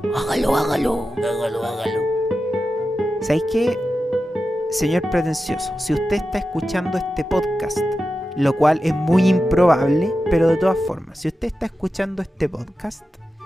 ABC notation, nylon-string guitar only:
X:1
M:4/4
L:1/8
Q:1/4=132
K:F#m
V:1 name="Nylon-string guitar"
G2 G F2 G2 F | A2 B A2 G A2 | B2 B A2 G F z | F2 G F2 E F2 |
G2 G F2 G2 F | A2 B A2 G A2 |]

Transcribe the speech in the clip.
Hágalo, hágalo. Hágalo, hágalo. sabéis que, señor pretencioso, si usted está escuchando este podcast, lo cual es muy improbable, pero de todas formas, si usted está escuchando este podcast,